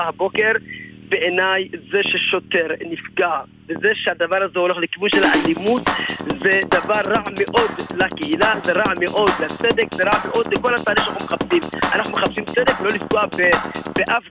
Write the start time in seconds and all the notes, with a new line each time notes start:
Already playing: D#1
0.34 D#1
2.05 D#1
3.75 D#1
5.13 snare
5.24 snare
5.34 snare
5.45 kick, closed hi-hat, crash
5.56 D#1, closed hi-hat
5.66 D#1, open hi-hat
5.77 A#1, closed hi-hat
5.88 kick, clap, closed hi-hat
5.98 D#1
6.09 D#1, open hi-hat
6.19 D#1, closed hi-hat
6.30 kick, closed hi-hat
6.41 D#1, closed hi-hat
6.51 D#1, open hi-hat
6.62 D#1, closed hi-hat
6.73 kick, clap, closed hi-hat
6.83 D#1, closed hi-hat
6.94 D#1, open hi-hat
7.05 D#1, closed hi-hat
7.15 kick, closed hi-hat
7.26 D#1, closed hi-hat
7.36 D#1, open hi-hat
7.47 E1, closed hi-hat
7.58 kick, clap, closed hi-hat
7.68 D#1
7.79 D#1, open hi-hat
7.90 D#1, closed hi-hat
8.00 kick, closed hi-hat
8.11 D#1, closed hi-hat
8.22 D#1, open hi-hat
8.32 D#1, closed hi-hat
8.43 kick, clap, closed hi-hat
8.53 A#1, closed hi-hat
8.64 D#1, open hi-hat
8.75 D#1, closed hi-hat
8.85 kick, closed hi-hat
8.96 D#1, closed hi-hat
9.07 D#1, open hi-hat
9.17 A#1, closed hi-hat
9.28 kick, clap, closed hi-hat
9.39 D#1
9.49 D#1, open hi-hat
9.60 D#1, closed hi-hat
9.71 kick, closed hi-hat
9.81 D#1, closed hi-hat
9.92 D#1, open hi-hat
10.02 D#1, closed hi-hat
10.13 kick, clap, closed hi-hat
10.24 D#1, closed hi-hat
10.34 D#1, open hi-hat
10.45 D#1, closed hi-hat
10.56 kick, closed hi-hat
10.66 D#1, closed hi-hat
10.77 D#1, open hi-hat
10.88 E1, closed hi-hat
10.98 kick, clap, closed hi-hat
11.09 D#1
11.19 D#1, open hi-hat
11.30 D#1, closed hi-hat
11.41 kick, closed hi-hat
11.51 D#1, clap, closed hi-hat
11.62 D#1, open hi-hat
11.73 D#1, closed hi-hat
11.83 kick, clap, closed hi-hat
11.94 D#1, closed hi-hat
12.05 D#1, open hi-hat
12.15 D#1, closed hi-hat
12.26 kick, closed hi-hat
12.36 D#1, closed hi-hat
12.47 D#1, open hi-hat
12.58 A#1, closed hi-hat
12.68 kick, clap, closed hi-hat
12.79 D#1
12.90 D#1, open hi-hat
13.00 D#1, closed hi-hat
13.11 kick, closed hi-hat
13.22 D#1, closed hi-hat
13.32 D#1, open hi-hat
13.43 D#1, closed hi-hat
13.53 kick, clap, closed hi-hat
13.64 D#1, closed hi-hat
13.75 D#1, open hi-hat
13.85 D#1, closed hi-hat
13.96 kick, closed hi-hat
14.07 D#1, closed hi-hat